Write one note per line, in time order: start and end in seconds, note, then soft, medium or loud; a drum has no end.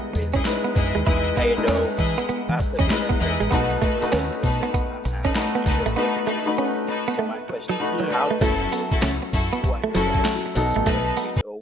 0.00 3.54 G3 medium
0.00 0.45 G#3 medium
0.00 0.45 D#4 medium
0.00 0.46 E4 medium
0.00 0.46 B4 medium
0.13 0.39 E2 medium
0.13 muted clean electric guitar stroke soft
0.13 closed hi-hat medium
0.34 0.40 C#4 medium
0.34 0.47 E4 medium
0.34 0.47 G#4 medium
0.34 0.47 D#5 medium
0.34 kick medium
0.34 closed hi-hat medium
0.45 1.00 G#3 medium
0.45 1.00 D#4 medium
0.45 1.00 E4 medium
0.45 1.00 B4 medium
0.45 snare loud
0.45 clap medium
0.45 closed hi-hat medium
0.65 0.71 B3 medium
0.75 0.92 F#2 medium
0.75 0.97 E4 medium
0.75 0.97 G#4 medium
0.75 0.97 D#5 medium
0.75 muted clean electric guitar stroke soft
0.75 kick medium
0.75 open hi-hat medium
0.95 1.05 D#2 medium
0.95 1.01 G#3 medium
0.95 closed hi-hat medium
1.06 1.31 E2 loud
1.06 1.48 G#3 medium
1.06 1.48 D#4 medium
1.06 1.27 E4 loud
1.06 1.48 E4 medium
1.06 1.18 E4 medium
1.06 1.27 G#4 medium
1.06 1.48 B4 loud
1.06 1.27 D#5 loud
1.06 kick loud
1.06 closed hi-hat medium
1.26 muted clean electric guitar stroke soft
1.36 1.48 B3 medium
1.36 1.58 E4 medium
1.36 1.58 G#4 medium
1.36 1.58 D#5 medium
1.36 kick medium
1.36 closed hi-hat medium
1.57 2.57 G#3 medium
1.57 2.57 D#4 medium
1.57 2.58 E4 medium
1.57 1.62 A4 medium
1.57 muted fingered electric bass stroke soft
1.57 closed hi-hat medium
1.65 1.84 E2 loud
1.65 1.79 C#4 medium
1.65 2.61 B4 loud
1.65 snare loud
1.65 clap medium
1.65 closed hi-hat medium
1.98 2.14 E3 medium
1.98 2.19 E4 medium
1.98 2.19 G#4 medium
1.98 2.19 D#5 medium
1.98 muted clean electric guitar stroke soft
1.98 kick medium
1.98 open hi-hat medium
2.18 2.24 B3 medium
2.18 closed hi-hat medium
2.29 2.40 B3 medium
2.29 muted fingered electric bass stroke soft
2.29 closed hi-hat medium
2.49 2.57 E3 medium
2.59 muted clean electric guitar stroke soft
2.59 kick medium
2.59 closed hi-hat medium
2.79 2.88 E2 medium
2.79 2.85 C#4 medium
2.79 2.92 E4 medium
2.79 2.92 G#4 medium
2.79 2.92 D#5 medium
2.79 kick medium
2.79 closed hi-hat medium
2.90 3.45 G#3 medium
2.90 3.45 D#4 medium
2.90 3.45 E4 medium
2.90 3.46 B4 medium
2.90 snare loud
2.90 clap medium
2.90 closed hi-hat medium
3.09 3.16 B3 medium
3.09 kick loud
3.20 3.37 E2 medium
3.20 3.41 E4 medium
3.20 3.42 G#4 medium
3.20 3.42 D#5 medium
3.20 muted clean electric guitar stroke soft
3.20 open hi-hat medium
3.40 3.50 A1 medium
3.40 3.47 G#3 medium
3.40 closed hi-hat medium
3.51 3.76 B1 loud
3.51 3.93 A3 medium
3.51 3.62 B3 medium
3.51 3.72 D#4 medium
3.51 3.93 D#4 medium
3.51 3.93 F#4 medium
3.51 3.72 A4 medium
3.51 3.73 B4 loud
3.51 3.93 B4 medium
3.51 kick loud
3.51 closed hi-hat medium
3.71 muted clean electric guitar stroke soft
3.81 3.93 A3 medium
3.81 4.03 D#4 medium
3.81 4.03 A4 medium
3.81 4.03 B4 medium
3.81 kick medium
3.81 closed hi-hat medium
4.02 5.02 A3 loud
4.02 5.02 D#4 medium
4.02 5.02 F#4 medium
4.02 5.03 B4 loud
4.02 muted fingered electric bass stroke soft
4.02 closed hi-hat medium
4.12 4.29 D#2 loud
4.12 4.23 C#4 medium
4.12 snare loud
4.12 clap medium
4.12 closed hi-hat medium
4.43 4.59 B2 loud
4.43 4.64 D#4 medium
4.43 4.64 A4 medium
4.43 4.64 B4 medium
4.43 muted clean electric guitar stroke soft
4.43 kick loud
4.43 open hi-hat medium
4.63 4.69 B3 medium
4.63 closed hi-hat medium
4.74 4.85 B3 medium
4.74 kick loud
4.74 closed hi-hat medium
5.05 5.29 B1 loud
5.05 muted clean electric guitar stroke soft
5.05 closed hi-hat medium
5.25 5.31 C#4 medium
5.25 5.37 D#4 medium
5.25 5.37 A4 medium
5.25 5.37 B4 medium
5.25 kick medium
5.25 closed hi-hat medium
5.35 5.90 A3 medium
5.35 5.90 D#4 medium
5.35 5.90 F#4 medium
5.35 5.91 B4 medium
5.35 snare loud
5.35 clap medium
5.35 closed hi-hat medium
5.55 5.61 B3 medium
5.65 5.82 C#2 medium
5.65 5.87 D#4 medium
5.65 5.87 A4 medium
5.65 5.87 B4 medium
5.65 muted clean electric guitar stroke soft
5.65 kick medium
5.65 open hi-hat medium
5.86 5.95 A1 medium
5.86 5.92 A3 medium
5.86 closed hi-hat medium
5.96 6.38 A3 medium
5.96 6.07 B3 medium
5.96 6.17 D#4 loud
5.96 6.38 D#4 medium
5.96 6.38 F#4 medium
5.96 6.17 A4 medium
5.96 6.18 B4 loud
5.96 6.38 B4 medium
6.17 muted clean electric guitar stroke soft
6.27 6.38 A3 medium
6.27 6.48 D#4 medium
6.27 6.48 A4 medium
6.27 6.48 B4 medium
6.46 7.47 A3 medium
6.46 7.47 D#4 medium
6.46 7.47 F#4 medium
6.46 7.47 B4 loud
6.58 6.69 C#4 medium
6.88 7.09 D#4 medium
6.88 7.09 A4 medium
6.88 7.09 B4 medium
6.88 muted clean electric guitar stroke soft
7.08 7.14 B3 medium
7.19 7.30 A3 medium
7.49 muted clean electric guitar stroke soft
7.69 7.75 F#3 medium
7.69 7.82 D#4 medium
7.69 7.82 A4 medium
7.69 7.82 B4 medium
7.80 8.35 A3 medium
7.80 8.35 D#4 medium
7.80 8.35 F#4 medium
7.80 8.35 B4 medium
8.00 8.06 F#3 medium
8.11 8.32 D#4 medium
8.11 8.32 A4 medium
8.11 8.32 B4 medium
8.11 muted clean electric guitar stroke soft
8.31 8.37 A3 medium
8.41 8.66 F#1 loud
8.41 9.48 F#3 medium
8.41 8.53 A3 medium
8.41 9.48 C#4 medium
8.41 8.62 E4 loud
8.41 9.49 E4 medium
8.41 8.62 F#4 medium
8.41 8.62 A4 loud
8.41 9.49 A4 loud
8.41 kick loud
8.41 closed hi-hat medium
8.41 crash medium
8.41 tambourine medium
8.72 8.83 B3 medium
8.72 closed hi-hat medium
8.72 tambourine medium
8.92 9.04 E4 medium
8.92 9.05 F#4 medium
8.92 9.05 A4 medium
8.92 muted fingered electric bass stroke soft
8.92 muted clean electric guitar stroke soft
8.92 kick loud
8.92 closed hi-hat medium
9.02 9.19 C#2 loud
9.02 9.14 C#4 medium
9.02 snare loud
9.02 clap medium
9.02 closed hi-hat medium
9.02 tambourine medium
9.23 muted clean electric guitar stroke soft
9.33 9.49 F#2 loud
9.33 9.54 E4 medium
9.33 9.54 F#4 medium
9.33 9.54 A4 medium
9.33 kick loud
9.33 open hi-hat medium
9.33 tambourine medium
9.53 9.59 B3 medium
9.53 closed hi-hat medium
9.64 muted clean electric guitar stroke soft
9.64 kick loud
9.64 closed hi-hat medium
9.84 9.90 A3 medium
9.94 10.19 F#1 medium
9.94 10.54 F#3 medium
9.94 10.06 F#3 medium
9.94 10.56 C#4 medium
9.94 10.15 E4 medium
9.94 10.56 E4 medium
9.94 10.16 F#4 medium
9.94 10.16 A4 medium
9.94 10.55 A4 loud
9.94 closed hi-hat medium
9.94 tambourine medium
10.14 kick medium
10.14 closed hi-hat medium
10.25 10.36 F#3 medium
10.25 snare loud
10.25 clap medium
10.25 closed hi-hat medium
10.25 tambourine medium
10.46 muted clean electric guitar stroke soft
10.55 10.72 B1 loud
10.55 11.41 F#3 medium
10.55 11.41 B3 medium
10.55 11.41 D#4 medium
10.55 11.41 A4 loud
10.55 open hi-hat medium
10.55 tambourine medium
10.76 10.85 A1 medium
10.76 10.82 A3 medium
10.76 closed hi-hat medium
10.86 11.10 B1 loud
10.86 10.98 A3 medium
10.86 11.07 D#4 medium
10.86 11.07 A4 medium
10.86 11.07 B4 loud
10.86 kick loud
10.86 closed hi-hat medium
10.86 tambourine medium
11.17 11.28 B3 medium
11.17 closed hi-hat medium
11.17 tambourine medium
11.37 11.41 D#4 medium
11.37 11.41 A4 medium
11.37 11.41 B4 medium
11.37 muted fingered electric bass stroke soft
11.37 muted clean electric guitar stroke soft
11.37 kick loud
11.37 closed hi-hat medium